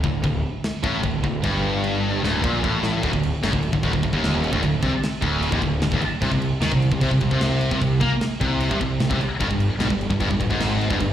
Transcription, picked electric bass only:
0.04 D1
0.23 D1
0.83 A1
1.04 D1
1.23 D1
1.44 G1
2.23 D1
2.43 A#1
2.64 A1
3.03 D1
3.13 D1
3.43 F#1
3.53 D1
3.73 D1
3.83 D1
3.93 D1
4.03 D1
4.13 D#1
4.53 D1
4.63 D1
4.82 C2
5.23 D1
5.52 D#1
5.61 D1
5.82 D1
5.92 D1
6.02 muted picked electric bass stroke
6.22 C2
6.31 C2
6.60 D#2
6.72 C2
6.92 C2
7.01 C2
7.11 C2
7.21 C2
7.31 C2
7.72 C2
7.82 C2
8.01 A#2
8.41 C2
8.71 C2
8.80 C2
9.01 C2
9.11 C2
9.19 muted picked electric bass stroke
9.41 G1
9.50 G1
9.79 B1
9.90 G1
10.10 G1
10.20 G1
10.30 G1
10.41 G1
10.51 G#1
10.91 G1
11.01 G1

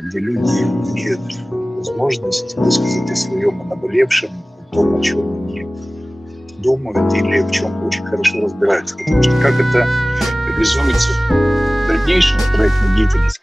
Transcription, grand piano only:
0.36 B2 F#3
0.42 A#2 C#4
0.47 D#4
1.52 F#4
1.87 A#4
2.23 B4
2.57 B2 F#3 A3 C#4
2.62 D#4
4.72 E2 E3
4.77 G#3 C#4
4.83 F#4
6.95 F#2 F#3 G#3 A#3 E4
9.07 D#3 F#3
9.13 B3 C#4
9.18 F#4
11.29 B3 C#4 D#4 G#4

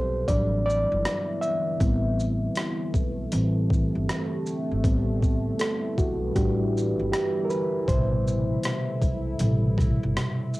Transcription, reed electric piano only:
Already playing: G3 C4 G4 A4 B4 C5
0.28 F#3 G3 D4 D5
0.66 D5
1.41 E5
1.80 G3 B3 C4
3.32 E3 G3 C4
4.84 G3 B3 C4
5.60 A4
5.98 F#4
6.36 G3 D4 F#4 G4
7.12 G4
7.45 A#4
7.50 B4
7.88 B2 C3 G3 C5
9.40 B2 C3 G3

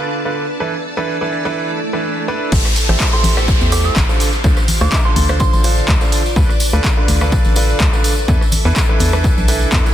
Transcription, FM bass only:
2.52 A1
2.89 A1
3.24 A1
3.61 E2
3.96 A1
4.44 D2
4.81 D2
5.16 D2
5.53 A1
5.88 D2
6.36 D2
6.73 D2
7.08 D2
7.45 A1
7.80 D2
8.28 E2
8.65 E2
9.00 E2
9.37 B1
9.72 E2

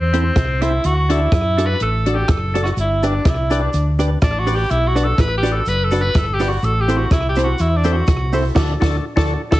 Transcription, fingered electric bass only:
Already playing: E2
0.36 C2
0.84 D2
1.32 F#2
1.81 A1
2.29 F#1
2.76 G1
3.25 C2
3.74 D2
4.22 A1
4.70 B1
5.18 A1
5.67 F#1
6.15 G1
6.63 A1
7.11 C2
7.60 E2
8.08 C2
8.56 D2
8.82 D2
9.17 D2
9.52 D2

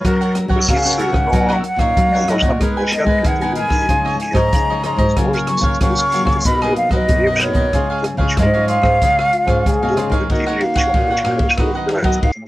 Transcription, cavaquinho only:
0.04 F#4 A#4 C#5 F#5
0.21 A#4 C#5 F#5
0.35 muted cavaquinho stroke
0.49 A#4 C#5 F#5
0.68 F#4 A#4 C#5 F#5
0.85 A#4 C#5 F#5
0.98 F#4 A#4 C#5 F#5
1.32 D#4 A#4 C#5 F#5
1.49 A#4 C#5 F#5
1.63 muted cavaquinho stroke
1.80 A#4 C#5
2.14 A#4 C#5 F#5
2.28 D#4 A#4 C#5 F#5
2.42 A#4 C#5 F#5
2.61 G#4 A#4 B4 G#5
2.77 A#4 B4 G#5
2.91 muted cavaquinho stroke
3.06 A#4 B4 G#5
3.24 G#4 A#4 B4 G#5
3.42 A#4 B4 G#5
3.56 G#4 A#4 B4 G#5
3.88 F4 G#4 C#5 D#5
4.04 G#4 C#5 D#5
4.19 muted cavaquinho stroke
4.34 G#4 C#5 D#5
4.70 G#4 C#5 D#5
4.83 F4 G#4 C#5 D#5
4.98 G#4 C#5 D#5
5.17 F#4 A#4 C#5 F5
5.34 A#4 C#5 F5
5.48 muted cavaquinho stroke
5.63 A#4 C#5 F5
5.82 F#4 A#4 C#5 F5
5.98 A#4 C#5 F5
6.12 F#4 A#4 C#5 F5
6.45 D#4 A#4 B4 D#5
6.62 A#4 B4 D#5
6.77 muted cavaquinho stroke
6.92 A#4 B4 D#5
7.27 A#4 B4 D#5
7.40 D#4 A#4 B4 D#5
7.56 A#4 B4 D#5
7.74 F4 G#4 C#5 F5
7.90 G#4 C#5 F5
8.04 muted cavaquinho stroke
8.18 G#4 C#5 F5
8.37 F4 G#4 C#5 F5
8.53 G#4 C#5 F5
8.68 F4 G#4 C#5 F5
9.01 F4 G#4 C#5 F5
9.19 G#4 C#5 F5
9.34 muted cavaquinho stroke
9.48 G#4 C#5 F5
9.83 G#4 C#5 F5
9.97 F4 G#4 C#5 F5
10.12 G#4 C#5 F5
10.30 D#4 A#4 C#5 F#5
10.46 A#4 C#5 F#5
10.61 muted cavaquinho stroke
10.76 A#4 C#5 F#5
10.93 D#4 A#4 C#5 F#5
11.10 A#4 C#5 F#5
11.24 D#4 A#4 C#5
11.58 F#4 B4 D#5 F#5
11.75 B4 D#5 F#5
11.90 muted cavaquinho stroke
12.05 B4 D#5 F#5

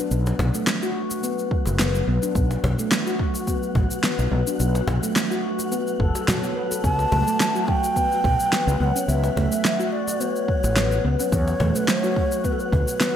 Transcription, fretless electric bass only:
0.11 B1
0.39 B1
1.67 F#1
2.07 B1
2.35 B1
2.64 B1
3.75 A1
4.19 B1
4.31 B1
4.60 B1
4.88 B1
6.00 F#1
6.84 C#2
7.12 C#2
8.24 B1
8.67 C#2
8.80 C#2
9.08 C#2
9.36 C#2
10.64 A1
11.04 C#2
11.32 E2
11.60 E2
12.72 D2

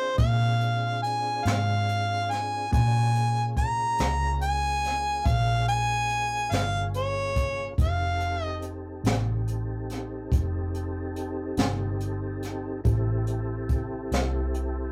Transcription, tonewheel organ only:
Already playing: C4 D4 F4 G#4
2.70 C#4 D4 F#4 A4
3.13 A#3 C#4 F4 G#4
7.78 C4 D#4 G4 A4
12.84 C4 E4 G4 A4

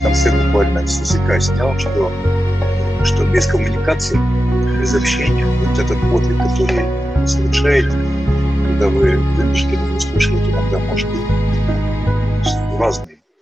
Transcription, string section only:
Already playing: C#3 F3 G#3 F4 G#4
1.10 C#3 F#3 A#3 F#4 A#4
4.13 D#3 F#3 B3 B4
7.15 C#3 F3 G#3 F4 G#4
10.16 A#2 B2 G#3 D#4

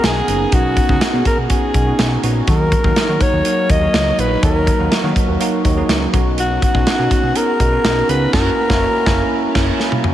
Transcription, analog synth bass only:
0.04 B1
0.28 F#1
0.52 B1
0.89 C#2
1.01 B2
1.13 B2
1.38 B2
1.74 B1
1.99 B1
2.23 A#1
2.47 D#2
2.84 D#2
2.96 D#3
3.09 D#3
3.33 D#2
3.69 D#2
3.94 C#2
4.18 A#1
4.43 D#2
4.79 D#2
4.92 D#3
5.03 D#3
5.28 D#2
5.65 D#2
5.89 C#2
6.13 B1
6.75 B1
6.87 B2
6.99 B2
7.23 B2
7.60 B1
7.84 B1
8.09 C#2
8.33 F#1
8.70 F#1
9.06 F#1
9.55 F#1

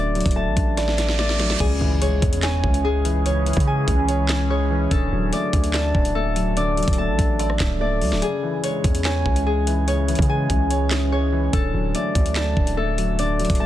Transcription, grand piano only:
Already playing: D3 F#3 A3 D4 D5
0.15 F#3
0.36 A3
0.57 D4
0.78 D5
0.98 D4
1.18 A3
1.39 F#3
1.60 C#3
1.81 E3
2.02 G#3
2.22 C#4
2.43 C#5
2.64 C#4
2.84 G#3
3.05 E3
3.25 C#3
3.46 E3
3.67 G#3
3.88 C#4
4.09 C#5
4.29 C#4
4.50 G#3
4.70 E3
4.91 D3
5.12 F#3
5.33 A3
5.53 D4
5.74 D5
5.94 D4
6.15 A3
6.36 F#3
6.57 D3
6.77 F#3
6.98 A3
7.19 D4
7.40 D5
7.60 D4
7.80 A3
8.01 F#3
8.22 C#3
8.43 E3
8.63 G#3
8.84 C#4
9.05 C#5
9.26 C#4
9.46 G#3
9.67 E3
9.87 C#3
10.08 E3
10.29 G#3
10.50 C#4
10.70 C#5
10.91 C#4
11.12 G#3
11.32 E3
11.53 D3
11.74 F#3
11.95 A3
12.15 D4
12.36 D5
12.56 D4
12.77 A3
12.98 F#3
13.19 D3
13.39 F#3
13.60 A3

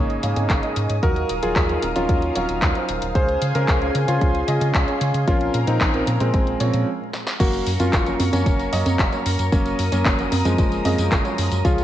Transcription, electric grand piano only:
Already playing: C#3 A#3
1.03 F#4 A#4
1.43 F4 G#4
1.96 C#4 F4
3.15 G#4 C5
3.55 C#4 A#4
4.08 C#4 F4
5.28 C#4 F4
5.67 C4 D#4
6.20 G#3 C4
7.40 A#3 F#4
7.80 C#4 F4
8.33 A#3 C#4
9.52 A#3 C#4
9.92 A#3 C#4
10.45 F3 G#3
11.65 C#4 F4

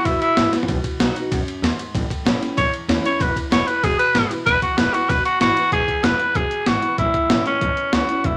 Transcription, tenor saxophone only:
0.05 E4
0.21 E4
2.57 C#5
3.06 C#5
3.22 B4
3.52 C#5
3.67 B4
3.84 G#4
3.99 B4
4.46 B4
4.63 F#4
4.78 B4
4.93 F#4
5.09 B4
5.25 F#4
5.41 F#4
5.73 G#4
6.04 B4
6.36 G#4
6.67 F#4
6.99 E4
7.47 C#4
7.94 F#4
8.25 E4

